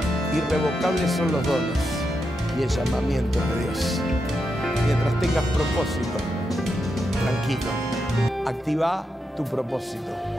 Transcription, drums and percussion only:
0.02 hi-hat pedal medium
0.02 ride medium
0.34 ride medium
0.50 ride medium
0.80 snare medium
0.97 hi-hat pedal medium
0.97 ride medium
1.28 ride medium
1.44 ride medium
1.75 kick loud
1.75 crash medium
1.92 hi-hat pedal medium
2.22 ride medium
2.38 ride medium
2.70 kick medium
2.70 ride medium
2.86 hi-hat pedal medium
2.86 ride medium
3.33 ride medium
3.81 hi-hat pedal medium
3.81 ride medium
4.12 kick medium
4.29 ride medium
4.76 hi-hat pedal medium
4.76 ride medium
5.23 snare soft
5.23 ride medium
5.54 kick loud
5.54 crash medium
5.71 hi-hat pedal medium
6.02 snare soft
6.19 ride medium
6.50 snare medium
6.66 hi-hat pedal medium
6.66 ride medium
6.82 snare soft
6.96 snare medium
6.96 ride medium
7.13 ride medium
7.61 hi-hat pedal medium
7.61 ride medium
7.92 snare medium
7.92 ride medium
8.09 ride medium

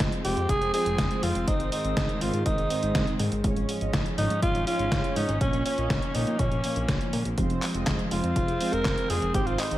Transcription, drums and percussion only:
0.00 snare loud
0.00 closed hi-hat medium
0.12 closed hi-hat soft
0.25 open hi-hat medium
0.37 closed hi-hat soft
0.49 kick loud
0.49 closed hi-hat medium
0.62 closed hi-hat soft
0.74 open hi-hat loud
0.86 closed hi-hat soft
0.98 kick loud
0.98 snare loud
0.98 closed hi-hat medium
1.11 closed hi-hat soft
1.23 open hi-hat medium
1.35 closed hi-hat soft
1.48 kick loud
1.48 closed hi-hat medium
1.60 closed hi-hat soft
1.72 open hi-hat loud
1.85 closed hi-hat soft
1.97 kick loud
1.97 snare loud
1.97 closed hi-hat medium
2.09 closed hi-hat soft
2.21 open hi-hat medium
2.33 closed hi-hat soft
2.46 kick loud
2.46 closed hi-hat medium
2.58 closed hi-hat soft
2.70 open hi-hat loud
2.83 closed hi-hat soft
2.95 kick loud
2.95 snare loud
2.95 closed hi-hat medium
3.07 closed hi-hat soft
3.19 open hi-hat medium
3.32 closed hi-hat soft
3.44 kick loud
3.44 closed hi-hat medium
3.56 closed hi-hat soft
3.69 open hi-hat loud
3.81 closed hi-hat soft
3.93 kick loud
3.93 snare loud
3.93 closed hi-hat medium
4.06 closed hi-hat soft
4.18 open hi-hat medium
4.30 closed hi-hat soft
4.42 kick loud
4.42 closed hi-hat medium
4.55 closed hi-hat soft
4.67 open hi-hat medium
4.79 closed hi-hat soft
4.92 kick loud
4.92 snare loud
4.92 closed hi-hat medium
5.04 closed hi-hat soft
5.16 open hi-hat medium
5.29 closed hi-hat soft
5.41 kick loud
5.41 closed hi-hat medium
5.53 closed hi-hat soft
5.66 open hi-hat loud
5.78 closed hi-hat soft
5.90 kick loud
5.90 snare loud
5.90 closed hi-hat medium
6.02 closed hi-hat soft
6.15 open hi-hat medium
6.27 closed hi-hat soft
6.39 kick loud
6.39 closed hi-hat medium
6.52 closed hi-hat soft
6.64 open hi-hat loud
6.76 closed hi-hat soft
6.88 kick loud
6.88 snare loud
6.88 closed hi-hat medium
7.01 closed hi-hat soft
7.13 open hi-hat medium
7.25 closed hi-hat soft
7.38 kick loud
7.38 closed hi-hat medium
7.50 closed hi-hat soft
7.62 clap medium
7.62 open hi-hat loud
7.74 closed hi-hat soft
7.87 kick loud
7.87 snare loud
7.87 clap medium
7.87 closed hi-hat medium
7.99 closed hi-hat soft
8.11 open hi-hat medium
8.24 closed hi-hat soft
8.36 kick loud
8.36 closed hi-hat medium
8.48 closed hi-hat soft
8.61 open hi-hat loud
8.73 closed hi-hat soft
8.85 kick loud
8.85 snare loud
8.85 clap medium
8.85 closed hi-hat medium
8.98 closed hi-hat soft
9.10 open hi-hat medium
9.22 closed hi-hat soft
9.34 kick loud
9.34 closed hi-hat medium
9.47 closed hi-hat soft
9.59 clap medium
9.59 open hi-hat loud
9.71 closed hi-hat soft

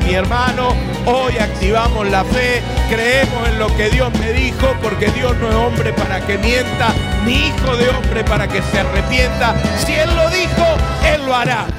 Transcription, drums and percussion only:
0.01 kick loud
0.01 closed hi-hat medium
0.25 kick medium
0.25 closed hi-hat medium
0.47 snare loud
0.47 closed hi-hat medium
0.70 kick loud
0.70 closed hi-hat medium
0.93 closed hi-hat medium
1.16 closed hi-hat medium
1.40 snare loud
1.40 closed hi-hat medium
1.63 kick medium
1.63 closed hi-hat medium
1.85 kick loud
1.85 closed hi-hat medium
2.09 snare soft
2.09 closed hi-hat medium
2.31 snare loud
2.31 closed hi-hat medium
2.54 closed hi-hat medium
2.77 kick loud
2.77 closed hi-hat medium
3.00 closed hi-hat medium
3.22 snare loud
3.22 closed hi-hat medium
3.46 kick medium
3.46 closed hi-hat medium
3.68 kick loud
3.68 closed hi-hat medium
3.92 kick medium
3.92 snare soft
3.92 closed hi-hat medium
4.14 snare loud
4.14 closed hi-hat medium
4.37 kick medium
4.37 open hi-hat medium
4.60 kick loud
4.60 closed hi-hat medium
4.83 closed hi-hat medium
5.07 snare loud
5.07 closed hi-hat medium
5.29 kick medium
5.29 closed hi-hat medium
5.51 kick medium
5.51 closed hi-hat medium
5.75 snare soft
5.75 closed hi-hat medium
5.97 snare loud
5.97 closed hi-hat medium
6.21 closed hi-hat medium
6.43 kick loud
6.43 closed hi-hat medium
6.66 closed hi-hat medium
6.88 snare loud
6.88 closed hi-hat medium
7.12 kick medium
7.12 closed hi-hat medium
7.34 kick loud
7.34 closed hi-hat medium
7.58 kick medium
7.58 snare soft
7.58 closed hi-hat medium
7.80 snare loud
7.80 closed hi-hat medium
8.04 kick medium
8.04 closed hi-hat medium
8.27 kick loud
8.27 closed hi-hat loud
8.50 closed hi-hat medium
8.73 snare loud
8.73 closed hi-hat medium
8.96 kick medium
8.96 closed hi-hat medium
9.18 kick loud
9.18 closed hi-hat medium
9.41 closed hi-hat medium
9.64 snare loud
9.64 closed hi-hat medium
9.88 closed hi-hat medium
10.10 kick medium
10.10 closed hi-hat medium
10.33 closed hi-hat medium
10.57 snare loud
10.57 closed hi-hat medium
10.79 kick medium
10.79 closed hi-hat medium
11.02 kick loud
11.02 snare medium
11.13 snare soft

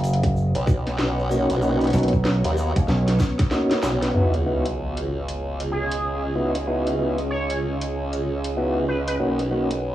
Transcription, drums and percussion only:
0.04 closed hi-hat soft
0.04 shaker medium
0.13 closed hi-hat soft
0.23 kick medium
0.23 closed hi-hat medium
0.23 shaker soft
0.36 shaker soft
0.55 closed hi-hat soft
0.55 shaker soft
0.67 kick loud
0.67 shaker medium
0.86 snare medium
0.86 closed hi-hat medium
0.86 shaker soft
0.98 snare loud
0.98 shaker soft
1.19 shaker soft
1.31 shaker medium
1.50 closed hi-hat medium
1.50 shaker soft
1.62 shaker soft
1.80 closed hi-hat soft
1.80 shaker soft
1.84 closed hi-hat soft
1.87 closed hi-hat soft
1.90 snare soft
1.90 closed hi-hat soft
1.93 closed hi-hat soft
1.93 shaker medium
1.98 closed hi-hat soft
2.03 closed hi-hat soft
2.08 closed hi-hat soft
2.13 kick medium
2.13 shaker soft
2.25 snare loud
2.25 shaker medium
2.44 closed hi-hat medium
2.44 shaker soft
2.57 shaker medium
2.76 kick medium
2.76 closed hi-hat medium
2.76 shaker soft
2.88 snare medium
2.88 shaker soft
3.07 snare medium
3.07 closed hi-hat medium
3.07 shaker soft
3.19 kick medium
3.19 snare medium
3.19 shaker medium
3.39 kick loud
3.39 snare medium
3.39 closed hi-hat medium
3.39 shaker soft
3.51 snare medium
3.51 shaker soft
3.71 snare medium
3.71 closed hi-hat soft
3.71 shaker soft
3.83 snare loud
3.83 shaker medium
4.03 snare medium
4.03 closed hi-hat medium
4.03 shaker soft
4.34 closed hi-hat soft
4.66 closed hi-hat medium
4.97 closed hi-hat medium
5.29 closed hi-hat medium
5.60 closed hi-hat soft
5.92 closed hi-hat medium
6.55 closed hi-hat medium
6.87 closed hi-hat soft
7.18 closed hi-hat medium
7.50 closed hi-hat medium
7.81 closed hi-hat medium
8.13 closed hi-hat medium
8.44 closed hi-hat medium
9.08 closed hi-hat medium
9.39 closed hi-hat soft
9.71 closed hi-hat medium

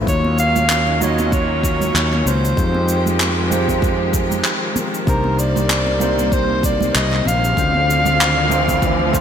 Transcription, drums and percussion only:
0.07 kick loud
0.07 cabasa medium
0.24 high conga medium
0.38 cabasa medium
0.56 low conga medium
0.56 cabasa medium
0.70 clap medium
0.70 high conga medium
0.70 cabasa medium
0.87 muted conga medium
1.01 low conga medium
1.01 cabasa medium
1.18 high conga medium
1.18 cabasa medium
1.32 kick loud
1.32 cabasa soft
1.63 kick medium
1.63 cabasa medium
1.81 high conga medium
1.81 low conga medium
1.81 cabasa medium
1.96 clap medium
1.96 cabasa medium
2.12 clap soft
2.12 muted conga medium
2.26 high conga medium
2.26 cabasa medium
2.45 cabasa medium
2.57 kick loud
2.57 cabasa medium
2.74 high conga medium
2.88 cabasa medium
3.06 low conga medium
3.06 cabasa medium
3.20 clap medium
3.20 high conga medium
3.20 cabasa soft
3.51 low conga medium
3.51 cabasa medium
3.68 kick medium
3.68 high conga medium
3.68 cabasa medium
3.82 kick loud
3.82 cabasa soft
4.13 kick medium
4.13 cabasa medium
4.30 high conga medium
4.30 low conga medium
4.30 cabasa medium
4.45 clap medium
4.45 cabasa soft
4.76 muted conga medium
4.76 high conga medium
4.76 cabasa medium
4.94 cabasa soft
5.07 kick loud
5.07 cabasa soft
5.24 high conga medium
5.39 cabasa medium
5.56 low conga medium
5.56 cabasa medium
5.69 clap loud
5.69 high conga medium
5.69 cabasa soft
5.87 muted conga medium
6.00 low conga medium
6.00 cabasa medium
6.18 high conga medium
6.18 cabasa medium
6.32 kick loud
6.32 cabasa soft
6.63 kick medium
6.63 cabasa medium
6.81 high conga medium
6.81 low conga medium
6.81 cabasa medium
6.95 clap medium
6.95 cabasa soft
7.11 clap soft
7.11 muted conga medium
7.25 high conga medium
7.25 cabasa medium
7.44 cabasa medium
7.57 kick loud
7.57 cabasa soft
7.74 high conga medium
7.90 cabasa medium
8.05 low conga medium
8.05 cabasa medium
8.20 clap loud
8.20 high conga medium
8.20 cabasa soft
8.50 low conga medium
8.50 cabasa medium
8.68 kick medium
8.68 high conga medium
8.68 cabasa medium
8.82 kick loud
8.82 cabasa soft
8.99 muted conga soft
9.13 kick medium
9.13 cabasa medium

